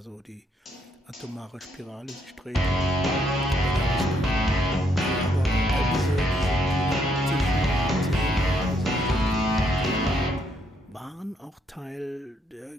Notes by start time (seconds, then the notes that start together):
0.66 closed hi-hat
1.13 closed hi-hat
1.61 closed hi-hat
2.08 closed hi-hat
2.55 F#1 F#2, kick, open hi-hat
2.80 open hi-hat
3.04 C#2 C#3, snare, open hi-hat
3.28 open hi-hat
3.52 F#1 F#2, kick, open hi-hat
3.75 E1 E2, kick, open hi-hat
3.89 snare
3.99 F#1 F#2, snare, open hi-hat
4.24 A1 A2, kick, open hi-hat
4.48 F#1 F#2, kick, open hi-hat
4.71 F#1 F#2, open hi-hat
4.96 B1 B2, snare, open hi-hat
5.19 F#1 F#2, open hi-hat
5.44 A1 A2, kick, open hi-hat
5.69 B1 B2, kick, open hi-hat
5.83 snare
5.93 F#1 F#2, snare, open hi-hat
6.18 F#1 F#2, kick, open hi-hat
6.42 F#1 F#2, kick, open hi-hat
6.67 open hi-hat
6.91 C#2 C#3, snare, open hi-hat
7.16 open hi-hat
7.40 F#1 F#2, kick, open hi-hat
7.64 E1 E2, kick, open hi-hat
7.77 snare
7.89 F#1 F#2, snare, open hi-hat
8.13 A1 A2, kick, open hi-hat
8.37 F#1 F#2, kick, open hi-hat
8.61 F#1 F#2, open hi-hat
8.85 B1 B2, snare, open hi-hat
9.09 A1 A2, kick, open hi-hat
9.34 open hi-hat
9.58 F#1 F#2, kick, open hi-hat
9.72 snare
9.81 A1 A2, snare, open hi-hat
10.05 F#1 F#2 C#3 F#3, kick, crash